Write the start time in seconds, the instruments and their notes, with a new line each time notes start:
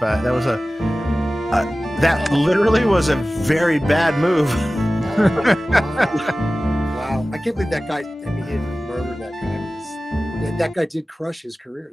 0.08 grand piano D2 D3 E3 A3 E4, double bass D2, string section A3 D4 E4, cello E4, bandoneon D5 E5 G5
0.32 bandoneon F5
0.56 bandoneon E5
0.79 grand piano A1 A2 D3 E3 A3 E4, double bass A1, string section A3 D4 E4, bandoneon F4 A#4 D5
1.03 grand piano D2 D3 A#3 C4 F4, double bass D2, string section A#3 C4 D4, cello F4
1.48 double bass D2, grand piano D2 D3 A#3 C4 F4, string section A#3 C4 D4, bandoneon F5
1.71 double bass C2, bandoneon G5
1.79 grand piano B1, bandoneon A5
1.85 grand piano C2, bandoneon D5
1.91 grand piano C#2
1.96 grand piano D2 D3 G3 A#3 G4, double bass D2, string section G3 A#3 D4, cello D4
2.44 cello E4
2.66 double bass D2, grand piano D2 D3 G3 A#3 G4, string section G3 A#3 D4, cello F4
2.89 grand piano C2 C3 D3 G3 C4 G4, double bass C2, string section G3 C4 D4, cello E4
3.36 double bass G1, grand piano G1 G2 D3 G3 C4 G4, string section G3 C4 D4
3.59 bandoneon A5
3.82 grand piano G1 G2 D3 G3 B3 F4, double bass G1, string section G3 B3 F4, cello D4, bandoneon B4 D5 G5
4.07 bandoneon B4 D5 F5
4.42 bandoneon F4 B4 D5
4.51 grand piano D2 D3 G3 B3 F4, double bass D2, string section G3 B3 F4
4.74 double bass A1, grand piano A1 A2 C#3 E3 A3 E4, string section A3 C#4 E4, cello E4, bandoneon A4 C#5 E5
5.00 bandoneon A4 C#5 F5
5.21 double bass E1, grand piano E1 E2 C#3 E3 A3 E4, string section A3 C#4 E4
5.47 bandoneon E5
5.68 grand piano D2 D3 F3 A3 E4, double bass D2, string section F3 D4 E4, cello F4, bandoneon F4 A4 D5
6.15 cello D4
6.38 double bass A1, grand piano A1 A2 D3 F3 A3 E4, string section F3 D4 E4
6.61 double bass D2, grand piano D2 D3 F3 A3 E4, string section F3 D4 E4
7.09 double bass A1, grand piano A1 A2 D3 F3 A3 E4, string section F3 D4 E4
7.33 bandoneon A5
7.55 double bass D2, grand piano D2 D3 F3 A3 F4, cello D4, bandoneon G5
7.80 bandoneon F5
8.03 bandoneon E5
8.25 double bass A1, grand piano A1 A2 D3 F3 A3 F4, bandoneon D5
8.49 double bass D2, grand piano D2 D3 A#3 C4 F4, cello F4
8.96 double bass D2, grand piano D2 D3 A#3 C4 F4, bandoneon F5
9.21 bandoneon G5
9.32 bandoneon A5
9.41 grand piano G1 G2 D3 A3 A#3 G4, double bass G1, cello E4
9.88 cello D4
10.11 grand piano D2 D3 A3 A#3 G4, double bass D2
10.33 grand piano A1 A2 D3 F3 A3 E4, double bass A1, cello F4